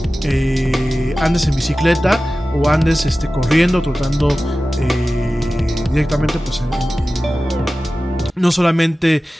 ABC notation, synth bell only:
X:1
M:4/4
L:1/16
Q:1/4=173
K:Dm
V:1 name="Synth bell"
z12 z g g z | z4 a2 z2 a a z6 | z16 | z16 |
z12 z g g z | z3 d4 z8 z |]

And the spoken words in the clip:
eh, andes en bicicleta o andes este, corriendo, trotando directamente pues en no solamente